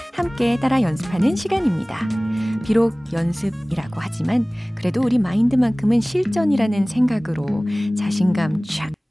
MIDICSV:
0, 0, Header, 1, 2, 480
1, 0, Start_track
1, 0, Tempo, 607903
1, 148, Time_signature, 4, 2, 24, 8
1, 7060, End_track
2, 0, Start_track
2, 0, Title_t, "Tonewheel organ"
2, 0, Program_c, 0, 16
2, 144, Note_on_c, 0, 37, 69
2, 754, Note_off_c, 0, 37, 0
2, 788, Note_on_c, 0, 41, 55
2, 937, Note_off_c, 0, 41, 0
2, 944, Note_on_c, 0, 44, 50
2, 1095, Note_off_c, 0, 44, 0
2, 1101, Note_on_c, 0, 32, 67
2, 1553, Note_off_c, 0, 32, 0
2, 1586, Note_on_c, 0, 45, 55
2, 2035, Note_off_c, 0, 45, 0
2, 2061, Note_on_c, 0, 38, 72
2, 2993, Note_off_c, 0, 38, 0
2, 3025, Note_on_c, 0, 33, 70
2, 3955, Note_off_c, 0, 33, 0
2, 3970, Note_on_c, 0, 37, 70
2, 4759, Note_off_c, 0, 37, 0
2, 4784, Note_on_c, 0, 36, 56
2, 4929, Note_off_c, 0, 36, 0
2, 4939, Note_on_c, 0, 44, 71
2, 5391, Note_off_c, 0, 44, 0
2, 5421, Note_on_c, 0, 39, 53
2, 5872, Note_off_c, 0, 39, 0
2, 5906, Note_on_c, 0, 44, 72
2, 6686, Note_off_c, 0, 44, 0
2, 6719, Note_on_c, 0, 44, 34
2, 6793, Note_off_c, 0, 44, 0
2, 6867, Note_on_c, 0, 39, 74
2, 7060, Note_off_c, 0, 39, 0
2, 7060, End_track
0, 0, End_of_file